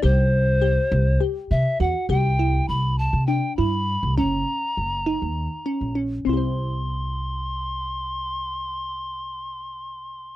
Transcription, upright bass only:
X:1
M:7/8
L:1/16
Q:1/4=101
K:Clyd
V:1 name="Upright bass" clef=bass
C,,6 C,,2 z2 C, z E,, z | C,,4 C,,3 C,2 z G,,3 C,, | F,,,2 z2 F,,,3 _E,,2 z2 ^A,,,3 | C,,12- C,,2- |
C,,12- C,,2 |]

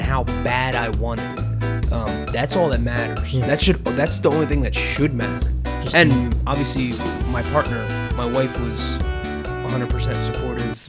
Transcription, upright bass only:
X:1
M:4/4
L:1/8
Q:1/4=134
K:Em
V:1 name="Upright bass" clef=bass
E,,,2 G,,,2 B,,,2 A,,,2 | D,,2 B,,,2 A,,,2 ^D,,2 | E,,2 G,,2 B,,,2 ^A,,,2 | B,,,2 D,,2 B,,,2 ^D,,2 |
E,,2 A,,,2 B,,,2 ^C,,2 | D,,2 B,,,2 A,,,2 B,,,2 |]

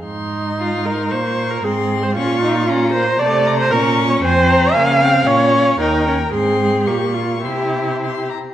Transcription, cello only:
X:1
M:2/4
L:1/8
Q:1/4=114
K:Ab
V:1 name="Cello" clef=bass
A,,4 | B,,2 A,,2 | B,,4 | C,2 B,,2 |
[K:Cphr] F,,2 D,2 | B,,2 E,,2 | A,,2 B,,2 | C,3 z |]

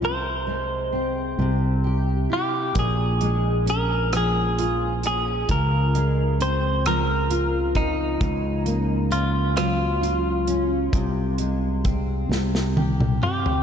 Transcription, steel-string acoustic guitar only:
X:1
M:6/8
L:1/8
Q:3/8=44
K:Bbdor
V:1 name="Steel-string acoustic guitar"
C, A, C C, G =E | B,, A, D F, F D | D, A, C F, F C | D, B, D _G, F D |
C, A, C C, G C |]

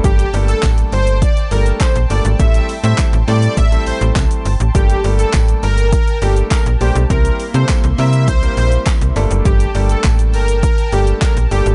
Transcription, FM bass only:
X:1
M:4/4
L:1/16
Q:1/4=102
K:Gdor
V:1 name="FM bass" clef=bass
G,,,2 G,,,2 A,,,2 G,,,3 z G,,,2 z B,,, G,,, _A,,, | A,,,2 z A,, z A,,, A,,2 A,,,2 A,,, A,,, C,, z G,,, A,,, | G,,,2 G,,,2 A,,,2 G,,,3 z G,,,2 z B,,, B,,, =B,,, | C,,2 z C, z C,, C,2 C,,2 B,,,2 z C,, G,,, ^F,,, |
G,,,2 G,,,2 A,,,2 G,,,3 z G,,,2 z B,,, G,,, _A,,, |]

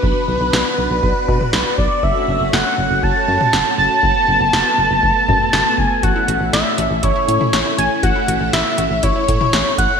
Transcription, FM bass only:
X:1
M:4/4
L:1/16
Q:1/4=120
K:F#m
V:1 name="FM bass" clef=bass
B,,, z B,,, B,,, B,,, z B,,, B,,, B,,, z B,, z B,,, z B,,, z | F,,, z F,,, F,,, F,,, z F,,, F,,, F,,, z F,, z F,,, z F,,, z | F,,, z F,,, F,,, F,,, z F,,, F,,, F,,, z F,, z F,,, z F,,, z | A,,, z A,,, A,,, A,,, z A,,, A,,, A,,, z A,, z A,,, z A,,, z |
A,,, z A,,, A,,, A,,, z A,,, A,,, A,,, z A,, z A,,, z A,,, z |]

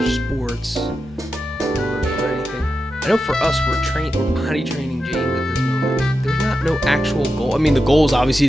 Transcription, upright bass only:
X:1
M:4/4
L:1/8
Q:"Swing" 1/4=142
K:Gmix
V:1 name="Upright bass" clef=bass
A,,,4 D,,3 D,, | G,,,4 D,,3 B,,, | C,,3 G,, E,,4 | F,,2 C,2 C,,4 |
_B,,,4 G,,,4 |]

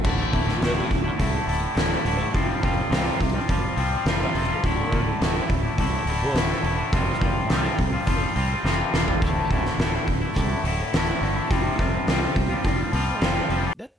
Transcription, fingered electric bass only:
X:1
M:4/4
L:1/8
Q:1/4=105
K:Dm
V:1 name="Fingered electric bass" clef=bass
D,,, D,,, D,,, D,,, C,, D,,, D,,, D,,, | F,,, F,,, C,, C,, F,,, C,, F,,, E,,, | D,,, D,,, D,,, D,,, C,, D,,, D,,, E,,, | F,,, F,,, C,, C,, F,,, C,, F,,, E,,, |
D,,, D,,, D,,, D,,, C,, D,,, D,,, G,,, | F,,, F,,, C,, C,, F,,, C,, F,,, F,,, |]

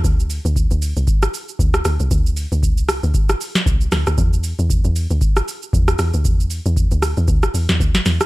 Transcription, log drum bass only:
X:1
M:4/4
L:1/16
Q:"Swing 16ths" 1/4=116
K:C
V:1 name="Log drum bass" clef=bass
D,,3 D,,2 D,,2 C,, z4 D,,2 D,, C,, | D,,3 D,,2 C,,2 D,, z4 C,,2 D,, D,, | E,,3 E,,2 E,,2 D,, z4 E,,2 E,, D,, | E,,3 E,,2 D,,2 E,, D,, z E,, E,, D,, z E,, z |]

